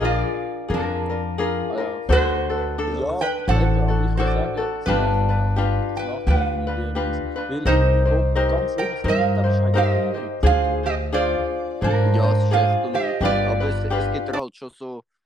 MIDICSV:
0, 0, Header, 1, 4, 480
1, 0, Start_track
1, 0, Tempo, 695249
1, 1448, Time_signature, 4, 2, 24, 8
1, 9938, End_track
2, 0, Start_track
2, 0, Title_t, "Resonator guitar played with a steel bar"
2, 0, Program_c, 0, 25
2, 30, Note_on_c, 0, 65, 72
2, 34, Note_on_c, 0, 74, 97
2, 472, Note_off_c, 0, 65, 0
2, 510, Note_off_c, 0, 74, 0
2, 510, Note_on_c, 0, 70, 78
2, 512, Note_on_c, 0, 62, 55
2, 1230, Note_off_c, 0, 62, 0
2, 1230, Note_off_c, 0, 70, 0
2, 1465, Note_on_c, 0, 66, 98
2, 1468, Note_on_c, 0, 72, 119
2, 1779, Note_off_c, 0, 72, 0
2, 1779, Note_on_c, 0, 71, 119
2, 1910, Note_off_c, 0, 66, 0
2, 1910, Note_off_c, 0, 71, 0
2, 2216, Note_on_c, 0, 79, 100
2, 2225, Note_on_c, 0, 71, 79
2, 2405, Note_off_c, 0, 71, 0
2, 2405, Note_off_c, 0, 79, 0
2, 2407, Note_on_c, 0, 78, 102
2, 2417, Note_on_c, 0, 69, 77
2, 2866, Note_off_c, 0, 69, 0
2, 2882, Note_on_c, 0, 74, 80
2, 2897, Note_on_c, 0, 66, 67
2, 2903, Note_off_c, 0, 78, 0
2, 3238, Note_off_c, 0, 74, 0
2, 3246, Note_off_c, 0, 66, 0
2, 3354, Note_on_c, 0, 71, 100
2, 3374, Note_on_c, 0, 62, 78
2, 4102, Note_off_c, 0, 62, 0
2, 4121, Note_on_c, 0, 79, 84
2, 4129, Note_off_c, 0, 71, 0
2, 4137, Note_on_c, 0, 71, 68
2, 4321, Note_off_c, 0, 71, 0
2, 4332, Note_off_c, 0, 79, 0
2, 4335, Note_on_c, 0, 77, 77
2, 4351, Note_on_c, 0, 71, 63
2, 5062, Note_off_c, 0, 77, 0
2, 5070, Note_off_c, 0, 71, 0
2, 5293, Note_on_c, 0, 72, 115
2, 5304, Note_on_c, 0, 63, 89
2, 5742, Note_off_c, 0, 72, 0
2, 5748, Note_off_c, 0, 63, 0
2, 6062, Note_on_c, 0, 70, 80
2, 6070, Note_on_c, 0, 79, 97
2, 6242, Note_off_c, 0, 70, 0
2, 6247, Note_off_c, 0, 79, 0
2, 6270, Note_on_c, 0, 70, 76
2, 6278, Note_on_c, 0, 77, 101
2, 6711, Note_off_c, 0, 70, 0
2, 6744, Note_on_c, 0, 67, 69
2, 6749, Note_off_c, 0, 77, 0
2, 6751, Note_on_c, 0, 75, 93
2, 7088, Note_off_c, 0, 67, 0
2, 7092, Note_off_c, 0, 75, 0
2, 7222, Note_on_c, 0, 68, 87
2, 7227, Note_on_c, 0, 77, 110
2, 7473, Note_off_c, 0, 68, 0
2, 7496, Note_on_c, 0, 67, 65
2, 7498, Note_off_c, 0, 77, 0
2, 7501, Note_on_c, 0, 75, 92
2, 7548, Note_off_c, 0, 67, 0
2, 7553, Note_off_c, 0, 75, 0
2, 7691, Note_on_c, 0, 65, 69
2, 7694, Note_on_c, 0, 74, 98
2, 8140, Note_off_c, 0, 65, 0
2, 8176, Note_off_c, 0, 74, 0
2, 8176, Note_on_c, 0, 70, 88
2, 8179, Note_on_c, 0, 62, 66
2, 8624, Note_off_c, 0, 62, 0
2, 8652, Note_on_c, 0, 68, 66
2, 8655, Note_on_c, 0, 77, 93
2, 8665, Note_off_c, 0, 70, 0
2, 8907, Note_off_c, 0, 68, 0
2, 8935, Note_off_c, 0, 77, 0
2, 8937, Note_on_c, 0, 67, 73
2, 8942, Note_on_c, 0, 75, 83
2, 9119, Note_off_c, 0, 67, 0
2, 9139, Note_off_c, 0, 75, 0
2, 9146, Note_on_c, 0, 65, 85
2, 9148, Note_on_c, 0, 74, 106
2, 9866, Note_off_c, 0, 65, 0
2, 9895, Note_off_c, 0, 74, 0
2, 9896, Note_on_c, 0, 71, 83
2, 9898, Note_on_c, 0, 62, 66
2, 9938, Note_off_c, 0, 62, 0
2, 9938, Note_off_c, 0, 71, 0
2, 9938, End_track
3, 0, Start_track
3, 0, Title_t, "Ukulele"
3, 0, Program_c, 1, 24
3, 0, Note_on_c, 1, 62, 85
3, 0, Note_on_c, 1, 65, 90
3, 0, Note_on_c, 1, 68, 90
3, 2, Note_on_c, 1, 70, 92
3, 464, Note_off_c, 1, 68, 0
3, 473, Note_on_c, 1, 68, 59
3, 474, Note_off_c, 1, 65, 0
3, 479, Note_off_c, 1, 62, 0
3, 480, Note_off_c, 1, 70, 0
3, 481, Note_on_c, 1, 62, 57
3, 483, Note_on_c, 1, 65, 63
3, 488, Note_on_c, 1, 70, 64
3, 748, Note_off_c, 1, 70, 0
3, 756, Note_off_c, 1, 65, 0
3, 756, Note_on_c, 1, 70, 47
3, 758, Note_off_c, 1, 68, 0
3, 762, Note_off_c, 1, 62, 0
3, 765, Note_on_c, 1, 65, 47
3, 770, Note_on_c, 1, 62, 41
3, 951, Note_off_c, 1, 65, 0
3, 952, Note_off_c, 1, 62, 0
3, 954, Note_on_c, 1, 68, 82
3, 959, Note_off_c, 1, 70, 0
3, 959, Note_on_c, 1, 65, 73
3, 960, Note_on_c, 1, 62, 81
3, 967, Note_on_c, 1, 70, 83
3, 1218, Note_off_c, 1, 70, 0
3, 1227, Note_on_c, 1, 70, 58
3, 1232, Note_off_c, 1, 65, 0
3, 1237, Note_off_c, 1, 62, 0
3, 1239, Note_off_c, 1, 68, 0
3, 1240, Note_on_c, 1, 65, 52
3, 1245, Note_on_c, 1, 62, 50
3, 1437, Note_off_c, 1, 62, 0
3, 1439, Note_off_c, 1, 70, 0
3, 1442, Note_on_c, 1, 72, 89
3, 1445, Note_off_c, 1, 65, 0
3, 1445, Note_on_c, 1, 62, 80
3, 1448, Note_on_c, 1, 66, 87
3, 1452, Note_on_c, 1, 69, 90
3, 1715, Note_off_c, 1, 69, 0
3, 1720, Note_off_c, 1, 72, 0
3, 1723, Note_on_c, 1, 69, 53
3, 1724, Note_off_c, 1, 66, 0
3, 1725, Note_off_c, 1, 62, 0
3, 1732, Note_on_c, 1, 66, 46
3, 1733, Note_on_c, 1, 62, 39
3, 1912, Note_off_c, 1, 62, 0
3, 1916, Note_off_c, 1, 69, 0
3, 1921, Note_on_c, 1, 62, 77
3, 1924, Note_on_c, 1, 69, 88
3, 1932, Note_off_c, 1, 66, 0
3, 2403, Note_on_c, 1, 72, 56
3, 2407, Note_off_c, 1, 69, 0
3, 2411, Note_off_c, 1, 62, 0
3, 2413, Note_on_c, 1, 66, 60
3, 2414, Note_on_c, 1, 62, 67
3, 2420, Note_on_c, 1, 69, 69
3, 2672, Note_off_c, 1, 69, 0
3, 2677, Note_off_c, 1, 72, 0
3, 2680, Note_on_c, 1, 69, 50
3, 2682, Note_off_c, 1, 66, 0
3, 2688, Note_off_c, 1, 62, 0
3, 2690, Note_on_c, 1, 66, 51
3, 2696, Note_on_c, 1, 62, 44
3, 2882, Note_off_c, 1, 66, 0
3, 2884, Note_off_c, 1, 62, 0
3, 2886, Note_off_c, 1, 69, 0
3, 2890, Note_on_c, 1, 66, 74
3, 2890, Note_on_c, 1, 72, 69
3, 2893, Note_on_c, 1, 62, 73
3, 2896, Note_on_c, 1, 69, 81
3, 3149, Note_off_c, 1, 69, 0
3, 3154, Note_off_c, 1, 72, 0
3, 3157, Note_off_c, 1, 66, 0
3, 3157, Note_on_c, 1, 69, 52
3, 3166, Note_off_c, 1, 62, 0
3, 3166, Note_on_c, 1, 66, 49
3, 3174, Note_on_c, 1, 62, 40
3, 3356, Note_off_c, 1, 62, 0
3, 3364, Note_off_c, 1, 69, 0
3, 3365, Note_on_c, 1, 62, 89
3, 3366, Note_on_c, 1, 67, 82
3, 3368, Note_off_c, 1, 66, 0
3, 3371, Note_on_c, 1, 65, 78
3, 3371, Note_on_c, 1, 71, 91
3, 3642, Note_off_c, 1, 71, 0
3, 3645, Note_off_c, 1, 62, 0
3, 3646, Note_off_c, 1, 67, 0
3, 3648, Note_off_c, 1, 65, 0
3, 3650, Note_on_c, 1, 71, 52
3, 3657, Note_on_c, 1, 65, 42
3, 3662, Note_on_c, 1, 62, 42
3, 3841, Note_off_c, 1, 62, 0
3, 3841, Note_on_c, 1, 67, 80
3, 3846, Note_off_c, 1, 65, 0
3, 3847, Note_off_c, 1, 71, 0
3, 3849, Note_on_c, 1, 62, 81
3, 3855, Note_on_c, 1, 65, 85
3, 3855, Note_on_c, 1, 71, 86
3, 4323, Note_off_c, 1, 62, 0
3, 4323, Note_off_c, 1, 67, 0
3, 4326, Note_on_c, 1, 67, 60
3, 4328, Note_off_c, 1, 65, 0
3, 4331, Note_on_c, 1, 62, 52
3, 4332, Note_off_c, 1, 71, 0
3, 4336, Note_on_c, 1, 65, 61
3, 4342, Note_on_c, 1, 71, 60
3, 4596, Note_off_c, 1, 71, 0
3, 4604, Note_on_c, 1, 71, 46
3, 4605, Note_off_c, 1, 65, 0
3, 4605, Note_off_c, 1, 67, 0
3, 4608, Note_off_c, 1, 62, 0
3, 4613, Note_on_c, 1, 65, 47
3, 4618, Note_on_c, 1, 62, 42
3, 4797, Note_off_c, 1, 62, 0
3, 4798, Note_off_c, 1, 65, 0
3, 4799, Note_off_c, 1, 71, 0
3, 4799, Note_on_c, 1, 67, 68
3, 4805, Note_on_c, 1, 62, 70
3, 4806, Note_on_c, 1, 65, 72
3, 4808, Note_on_c, 1, 71, 86
3, 5072, Note_off_c, 1, 71, 0
3, 5080, Note_on_c, 1, 71, 59
3, 5082, Note_off_c, 1, 65, 0
3, 5082, Note_off_c, 1, 67, 0
3, 5085, Note_off_c, 1, 62, 0
3, 5090, Note_on_c, 1, 65, 51
3, 5095, Note_on_c, 1, 62, 48
3, 5285, Note_off_c, 1, 71, 0
3, 5286, Note_on_c, 1, 70, 81
3, 5289, Note_off_c, 1, 65, 0
3, 5292, Note_off_c, 1, 62, 0
3, 5292, Note_on_c, 1, 67, 88
3, 5295, Note_on_c, 1, 63, 85
3, 5296, Note_on_c, 1, 72, 84
3, 5552, Note_off_c, 1, 72, 0
3, 5561, Note_off_c, 1, 67, 0
3, 5561, Note_on_c, 1, 72, 49
3, 5565, Note_off_c, 1, 63, 0
3, 5565, Note_off_c, 1, 70, 0
3, 5570, Note_on_c, 1, 67, 40
3, 5574, Note_on_c, 1, 63, 44
3, 5762, Note_off_c, 1, 63, 0
3, 5765, Note_off_c, 1, 67, 0
3, 5765, Note_off_c, 1, 72, 0
3, 5768, Note_on_c, 1, 70, 71
3, 5770, Note_on_c, 1, 63, 78
3, 5773, Note_on_c, 1, 67, 84
3, 5775, Note_on_c, 1, 72, 90
3, 6233, Note_off_c, 1, 70, 0
3, 6239, Note_off_c, 1, 63, 0
3, 6240, Note_off_c, 1, 67, 0
3, 6241, Note_on_c, 1, 70, 53
3, 6247, Note_off_c, 1, 72, 0
3, 6247, Note_on_c, 1, 63, 56
3, 6248, Note_on_c, 1, 67, 59
3, 6250, Note_on_c, 1, 72, 62
3, 6507, Note_off_c, 1, 72, 0
3, 6516, Note_on_c, 1, 72, 53
3, 6520, Note_off_c, 1, 67, 0
3, 6522, Note_off_c, 1, 70, 0
3, 6525, Note_off_c, 1, 63, 0
3, 6528, Note_on_c, 1, 67, 46
3, 6533, Note_on_c, 1, 63, 44
3, 6722, Note_off_c, 1, 72, 0
3, 6722, Note_on_c, 1, 70, 74
3, 6723, Note_off_c, 1, 63, 0
3, 6723, Note_off_c, 1, 67, 0
3, 6731, Note_on_c, 1, 63, 83
3, 6732, Note_on_c, 1, 67, 79
3, 6734, Note_on_c, 1, 72, 80
3, 6994, Note_off_c, 1, 72, 0
3, 7002, Note_off_c, 1, 70, 0
3, 7002, Note_on_c, 1, 72, 45
3, 7004, Note_off_c, 1, 67, 0
3, 7007, Note_off_c, 1, 63, 0
3, 7013, Note_on_c, 1, 67, 50
3, 7021, Note_on_c, 1, 63, 42
3, 7196, Note_off_c, 1, 72, 0
3, 7199, Note_off_c, 1, 63, 0
3, 7200, Note_on_c, 1, 68, 88
3, 7201, Note_on_c, 1, 62, 85
3, 7202, Note_off_c, 1, 67, 0
3, 7204, Note_on_c, 1, 65, 76
3, 7205, Note_on_c, 1, 72, 95
3, 7471, Note_off_c, 1, 72, 0
3, 7475, Note_off_c, 1, 65, 0
3, 7476, Note_off_c, 1, 68, 0
3, 7479, Note_on_c, 1, 72, 52
3, 7481, Note_off_c, 1, 62, 0
3, 7484, Note_on_c, 1, 65, 47
3, 7677, Note_off_c, 1, 65, 0
3, 7678, Note_off_c, 1, 72, 0
3, 7680, Note_on_c, 1, 68, 83
3, 7682, Note_on_c, 1, 62, 82
3, 7685, Note_on_c, 1, 65, 89
3, 7690, Note_on_c, 1, 72, 91
3, 8146, Note_off_c, 1, 68, 0
3, 8154, Note_on_c, 1, 68, 56
3, 8159, Note_off_c, 1, 72, 0
3, 8160, Note_off_c, 1, 62, 0
3, 8163, Note_off_c, 1, 65, 0
3, 8163, Note_on_c, 1, 62, 60
3, 8166, Note_on_c, 1, 65, 64
3, 8167, Note_on_c, 1, 72, 68
3, 8431, Note_off_c, 1, 72, 0
3, 8437, Note_off_c, 1, 68, 0
3, 8440, Note_off_c, 1, 65, 0
3, 8440, Note_on_c, 1, 72, 49
3, 8441, Note_off_c, 1, 62, 0
3, 8448, Note_on_c, 1, 65, 46
3, 8454, Note_on_c, 1, 62, 44
3, 8635, Note_off_c, 1, 62, 0
3, 8637, Note_on_c, 1, 68, 78
3, 8639, Note_off_c, 1, 65, 0
3, 8641, Note_off_c, 1, 72, 0
3, 8643, Note_on_c, 1, 62, 69
3, 8647, Note_on_c, 1, 65, 86
3, 8649, Note_on_c, 1, 72, 83
3, 8918, Note_off_c, 1, 68, 0
3, 8921, Note_off_c, 1, 62, 0
3, 8921, Note_off_c, 1, 72, 0
3, 8924, Note_off_c, 1, 65, 0
3, 8929, Note_on_c, 1, 72, 47
3, 8934, Note_on_c, 1, 65, 48
3, 9117, Note_off_c, 1, 72, 0
3, 9120, Note_on_c, 1, 67, 80
3, 9124, Note_off_c, 1, 65, 0
3, 9127, Note_on_c, 1, 62, 86
3, 9132, Note_on_c, 1, 65, 86
3, 9134, Note_on_c, 1, 71, 100
3, 9383, Note_off_c, 1, 71, 0
3, 9391, Note_on_c, 1, 71, 53
3, 9394, Note_off_c, 1, 65, 0
3, 9400, Note_off_c, 1, 67, 0
3, 9402, Note_on_c, 1, 65, 49
3, 9403, Note_off_c, 1, 62, 0
3, 9410, Note_on_c, 1, 62, 45
3, 9595, Note_off_c, 1, 62, 0
3, 9596, Note_off_c, 1, 65, 0
3, 9599, Note_off_c, 1, 71, 0
3, 9599, Note_on_c, 1, 67, 78
3, 9603, Note_on_c, 1, 62, 82
3, 9605, Note_on_c, 1, 65, 86
3, 9613, Note_on_c, 1, 71, 98
3, 9938, Note_off_c, 1, 62, 0
3, 9938, Note_off_c, 1, 65, 0
3, 9938, Note_off_c, 1, 67, 0
3, 9938, Note_off_c, 1, 71, 0
3, 9938, End_track
4, 0, Start_track
4, 0, Title_t, "Upright bass"
4, 0, Program_c, 2, 32
4, 0, Note_on_c, 2, 34, 108
4, 146, Note_off_c, 2, 34, 0
4, 482, Note_on_c, 2, 41, 101
4, 1109, Note_off_c, 2, 41, 0
4, 1441, Note_on_c, 2, 38, 101
4, 2068, Note_off_c, 2, 38, 0
4, 2401, Note_on_c, 2, 33, 109
4, 3028, Note_off_c, 2, 33, 0
4, 3361, Note_on_c, 2, 31, 98
4, 3988, Note_off_c, 2, 31, 0
4, 4327, Note_on_c, 2, 38, 108
4, 4952, Note_off_c, 2, 38, 0
4, 5284, Note_on_c, 2, 36, 100
4, 5909, Note_off_c, 2, 36, 0
4, 6242, Note_on_c, 2, 43, 107
4, 6867, Note_off_c, 2, 43, 0
4, 7199, Note_on_c, 2, 38, 107
4, 7825, Note_off_c, 2, 38, 0
4, 8161, Note_on_c, 2, 44, 111
4, 8786, Note_off_c, 2, 44, 0
4, 9118, Note_on_c, 2, 31, 96
4, 9743, Note_off_c, 2, 31, 0
4, 9938, End_track
0, 0, End_of_file